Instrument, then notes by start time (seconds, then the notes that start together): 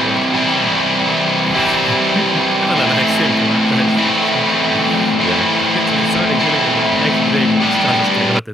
distorted electric guitar
Already playing: C3 E3 G3 C4 E4
0.33 C3 E3 G3 C4 E4
1.55 C3 E3 G3 C4 E4
2.75 A2 E3 A3 C4 E4
3.97 A2 E3 A3 C4 E4
5.18 A2 E3 A3 C4 E4
6.39 A2 E3 A3 C4 E4
7.60 G3 B3 D4 G4